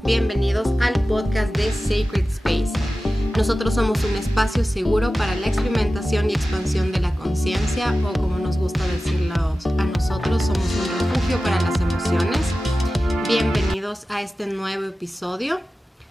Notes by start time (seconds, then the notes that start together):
0.05 C2 C4 F4 G4
0.35 C2
0.65 C2 C4 F4 G4
0.95 G1 A3 D4 G4, kick
1.25 G1
1.55 G1, kick, snare
1.85 G1
2.15 G1, kick
2.45 G1 A3 D4 F4
2.75 G1, kick, snare
3.05 G1 A3 D4 G4
3.35 G1 A3 D4 G4, kick
3.65 G1
3.95 G1, kick, snare
4.25 G1
4.55 G1, kick
4.85 G1 A3 D4 E4
5.15 G1, kick, snare
5.45 G1 A3 D4 G4
5.75 D2 A3 D4 F#4, kick
6.05 D2
6.35 D2, kick, snare
6.65 D2
6.95 D2, kick
7.25 D2 A3 D4 F#4
7.55 D2, kick, snare
7.85 D2 A3 D4 F#4
8.15 D2 A3 D4 F#4, kick
8.45 D2
8.75 D2, kick, snare
9.05 D2
9.35 D2, kick
9.65 D2 A3 D4 F#4 D5
9.95 D2 F#5, kick, high tom
10.10 A5
10.25 D2 A3 D4 F#4, mid tom
10.40 floor tom
10.55 F2 A3 C4 F4, kick, closed hi-hat, crash
10.70 closed hi-hat
10.85 closed hi-hat
11.00 F2 A3 C4 F4, closed hi-hat
11.15 F2, kick, snare, closed hi-hat
11.30 closed hi-hat
11.45 F2, open hi-hat
11.60 closed hi-hat
11.75 F2, kick, closed hi-hat
11.90 closed hi-hat
12.05 F2 A3 C4 F4, closed hi-hat
12.20 closed hi-hat
12.35 F2, kick, snare, clap, closed hi-hat
12.50 closed hi-hat
12.65 C2, open hi-hat
12.80 closed hi-hat
12.95 D2 D3 A3 D4 F4 A4, kick, closed hi-hat
13.10 closed hi-hat
13.25 closed hi-hat
13.40 D2 A3 D4 F4, closed hi-hat
13.55 D2, kick, snare, closed hi-hat
13.70 closed hi-hat